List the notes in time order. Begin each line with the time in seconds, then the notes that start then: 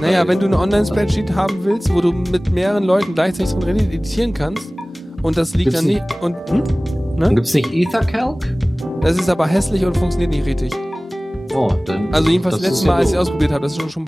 Already playing: F3 G3 A3 C4 G4
0.32 F3 G3 A3 C4 G4, closed hi-hat, shaker
0.53 C#2, kick, closed hi-hat
0.71 D2 F3 A3 C4 D4 E4, closed hi-hat, shaker
0.96 A4
1.09 A4, kick, closed hi-hat, shaker
1.48 cross-stick, closed hi-hat, shaker
1.70 high woodblock
1.86 kick, closed hi-hat, shaker
1.90 G4
2.11 B1
2.26 A1, closed hi-hat, shaker
2.45 kick, closed hi-hat
2.63 F3 A3 C4 D4 F4, closed hi-hat, shaker
2.67 F4
3.01 cross-stick, closed hi-hat, shaker
3.39 G1 F3 A#3 C4 D4 A4, closed hi-hat, shaker
3.61 closed hi-hat
3.79 kick, closed hi-hat, shaker
4.17 closed hi-hat, shaker
4.56 cross-stick, closed hi-hat, shaker
4.78 high woodblock
4.95 closed hi-hat, shaker
5.18 G1
5.33 closed hi-hat, shaker
5.53 kick, closed hi-hat
5.71 closed hi-hat, shaker
5.94 A#1 D5 G5
6.09 A#4 E5, cross-stick, closed hi-hat, shaker
6.34 A4 D5
6.47 C2 E3 B3 C4 D4 G4, closed hi-hat, shaker
6.69 kick, closed hi-hat
6.86 closed hi-hat, shaker
7.25 kick, closed hi-hat, shaker
7.63 cross-stick, closed hi-hat, shaker
7.86 high woodblock
8.01 kick, closed hi-hat, shaker
8.26 D2
8.40 B1, closed hi-hat, shaker
8.61 kick, closed hi-hat
8.79 D#3 B3 C4 D4 G4, closed hi-hat, shaker
8.86 E3
9.02 kick, high woodblock
9.17 D5 G5, cross-stick, closed hi-hat, shaker
9.40 B4 E5, high woodblock
9.55 E1, closed hi-hat, high woodblock, shaker
9.80 G4 C5
9.94 F1 F3 A3 C4 F4 G4 E5, kick, closed hi-hat, shaker
10.32 closed hi-hat, shaker
10.71 G4, cross-stick, closed hi-hat, shaker
10.92 F4, high woodblock
11.10 G4, closed hi-hat, shaker
11.34 A1
11.48 A4, closed hi-hat, shaker
11.69 kick, closed hi-hat
11.87 F3 A3 C4 E4 G4, closed hi-hat, shaker
11.91 G4
12.11 G1
12.25 cross-stick, closed hi-hat, shaker
12.63 F3 A3 C4 E4, closed hi-hat, shaker
12.67 A4
12.85 C#2, kick, closed hi-hat
13.02 D2 F3 C4 D4 E4 A4, closed hi-hat, shaker
13.26 A4
13.40 A4, kick, closed hi-hat, shaker
13.79 cross-stick, closed hi-hat, shaker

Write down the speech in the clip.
Naja, wenn du eine Online-Spreadsheet haben willst, wo du mit mehreren Leuten gleichzeitig drin editieren kannst, und das liegt Gibt's dann nicht. Und hm? ne? Gibt's nicht EtherCalc? Das ist aber hässlich und funktioniert nicht richtig. Oh, dann. Also jedenfalls das letzte ja Mal, als ich ausprobiert habe, das ist schon, schon ein